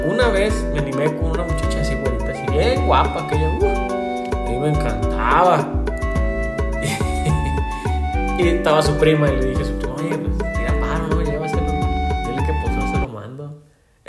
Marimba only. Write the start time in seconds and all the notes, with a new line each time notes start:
Already playing: B3 F#4 G4 D5
0.21 B3 E4 G4 D5
0.49 B3 E4 G4 D5
0.92 B3 E4 G4 D5
1.62 A3 E4 G4 C#5
2.06 A3 E4 G4 C#5
2.47 A3 D4 F#4 C#5
3.60 B3 F#4 G4 D5
3.89 B3 F#4 G4 D5
4.32 B3 F#4 G4 D5
4.74 B3 E4 G4 D5
5.02 B3 E4 G4 D5
5.45 B3 E4 G4 D5
6.15 A3 E4 G4 C#5
6.58 A3 E4 G4 C#5
7.00 A3 D4 F#4 C#5
8.13 G3 D4 F#4 B4
8.41 G3 D4 F#4 B4
8.85 G3 D4 F#4 B4
9.27 G3 D4 E4 B4
9.55 G3 D4 E4 B4
9.98 G3 D4 E4 B4
10.68 G3 C#4 E4 A4
11.11 G3 C#4 E4 A4
11.53 F#3 C#4 D4 A4
12.66 F#3 B3 D4 G4
12.94 B3 D4 F#4 G4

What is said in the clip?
Una vez me animé con una muchacha así güerita, así bien guapa, que yo, uh, a mí me encantaba. Y, estaba su prima y le dije a su prima, oye, pues tira paro, ¿no? Llévaselo. Dile que pues yo se lo mando.